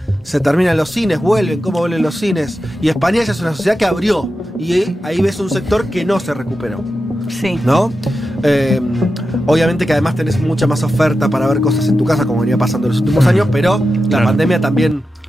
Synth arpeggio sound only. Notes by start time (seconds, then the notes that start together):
0.08 G#2
0.40 C#3
0.72 B2
1.04 G#3
1.36 B2
1.68 G#3
2.00 B3
2.32 F#3
2.64 B2
2.96 C#3
3.27 B2
3.59 G#3
3.91 F#3
4.23 B3
4.55 B3
4.87 F#3
5.19 G#2
5.51 C#3
5.83 B2
6.15 G#3
6.47 B2
6.79 G#3
7.11 B3
7.42 F#3
7.74 B2
8.06 C#3
8.38 B2
8.70 G#3
9.02 F#3
9.34 B3
9.66 F#3
9.98 G#2
10.30 G#2
10.62 C#3
10.94 B2
11.25 G#3
11.57 B2
11.89 G#3
12.21 B3
12.53 F#3
12.85 B2
13.17 C#3
13.49 B2
13.81 G#3
14.13 G#3
14.45 B3
14.76 B3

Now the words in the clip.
Se terminan los cines, vuelven, cómo vuelven los cines. Y España ya es una sociedad que abrió. Y ahí ves un sector que no se recuperó, Sí. ¿no? Eh, obviamente que además tenés mucha más oferta para ver cosas en tu casa, como venía pasando en los últimos Mm. años, pero la Claro. pandemia también